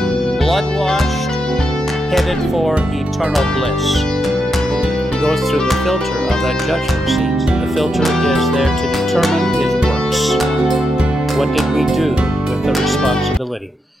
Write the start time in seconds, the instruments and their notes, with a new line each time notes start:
Already playing: electric slide guitar B4
0.00 steel-string acoustic guitar E2 B2 E3 G3 B3 F#4
0.12 fretless electric bass C2
0.40 fretless electric bass D2, steel-string acoustic guitar D3 A3 C4 F#4, electric slide guitar A4, kick
0.88 electric slide guitar C5
1.00 fretless electric bass D2, steel-string acoustic guitar D3 A3 C4 F#4, kick, clap
1.29 electric slide guitar B4
1.47 steel-string acoustic guitar A3 C4 F#4
1.59 fretless electric bass D2, electric slide guitar A4, kick
1.87 steel-string acoustic guitar D3 A3 C4 F#4, clap
2.18 fretless electric bass D2, kick, clap
2.35 steel-string acoustic guitar D3 A3 C4 F#4
2.47 fretless electric bass F#1
2.76 fretless electric bass G1, steel-string acoustic guitar G3 B3 D4 A4, mandolin A3, kick
3.06 mandolin A4
3.24 fretless electric bass G1, mandolin B4
3.35 steel-string acoustic guitar G3 B3 D4 A4, mandolin D4, electric slide guitar G4, kick, clap
3.65 fretless electric bass G1, mandolin G5
3.82 steel-string acoustic guitar B3 D4 A4
3.95 mandolin D4, electric slide guitar B4, kick
4.23 fretless electric bass B1, steel-string acoustic guitar G3 B3 D4 A4, mandolin B4, clap
4.54 fretless electric bass B1, mandolin D4, electric slide guitar B4, kick, clap
4.70 steel-string acoustic guitar G3 B3 D4 A4
4.82 fretless electric bass C2, steel-string acoustic guitar C3 G3 C4 D#4 G4, mandolin G3, kick
5.12 fretless electric bass C2, mandolin G3, electric slide guitar A4
5.42 mandolin C5
5.60 electric slide guitar G4
5.70 fretless electric bass C2, steel-string acoustic guitar C3 G3 C4 D#4 G4, mandolin D#4, kick, clap
6.01 electric slide guitar B4, mandolin G5
6.17 steel-string acoustic guitar C4 D#4 G4
6.30 fretless electric bass C2, mandolin D#4, electric slide guitar C5, kick
6.58 steel-string acoustic guitar G3 C4 D#4 G4, mandolin C5, clap
6.89 fretless electric bass G1, mandolin D#4, kick, clap
7.06 steel-string acoustic guitar C3 G3 C4 D#4 G4
7.18 fretless electric bass D2, mandolin G5
7.47 fretless electric bass E2, steel-string acoustic guitar E3 G3 B3 F#4, mandolin G3, kick
7.76 mandolin B4, tambourine
7.93 fretless electric bass E2, steel-string acoustic guitar E2 B2 E3 G3 B3 F#4
8.02 electric slide guitar A4, mandolin F#5, clap
8.08 electric slide guitar G4
8.24 steel-string acoustic guitar E2 B2 E3 G3 B3
8.35 fretless electric bass E2, mandolin A4, tambourine
8.53 mandolin B4
8.64 steel-string acoustic guitar E3 G3 B3 F#4, mandolin E4, electric slide guitar B4, kick
8.94 fretless electric bass G2, mandolin B4, clap, tambourine
9.11 steel-string acoustic guitar E3 G3 B3 F#4
9.23 fretless electric bass G2, electric slide guitar B4, mandolin F#5, clap
9.40 steel-string acoustic guitar E3 G3 B3 F#4
9.53 fretless electric bass C2, mandolin B4, tambourine
9.81 fretless electric bass D2, steel-string acoustic guitar D3 A3 C4 F#4, mandolin A3, electric slide guitar A4, kick
10.12 mandolin C5, tambourine
10.29 steel-string acoustic guitar D3 A3 C4 F#4
10.41 fretless electric bass D2, mandolin F#5, clap
10.58 steel-string acoustic guitar D3 A3 C4 F#4
10.70 mandolin C5, tambourine
10.98 fretless electric bass D2, steel-string acoustic guitar D3 A3 C4 F#4, mandolin D4, kick
11.29 mandolin C5, clap, tambourine
11.46 steel-string acoustic guitar A3 C4 F#4
11.58 fretless electric bass D2, mandolin F#5, clap
11.75 steel-string acoustic guitar A3 C4 F#4
11.88 fretless electric bass F#1, mandolin C5, tambourine
12.16 fretless electric bass G1, steel-string acoustic guitar G3 B3 D4 A4, mandolin A3, kick
12.47 mandolin B4, tambourine
12.63 fretless electric bass G1, steel-string acoustic guitar G3 B3 D4 A4
12.76 electric slide guitar G4, mandolin G5, clap
12.92 steel-string acoustic guitar G3 B3 D4 A4
13.05 fretless electric bass G1, mandolin B4, tambourine
13.17 electric slide guitar F#4
13.33 steel-string acoustic guitar G3 B3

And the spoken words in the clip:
blood washed, headed for eternal bliss. He goes through the filter of that judgment seat. The filter is there to determine his works. What did we do with the responsibility?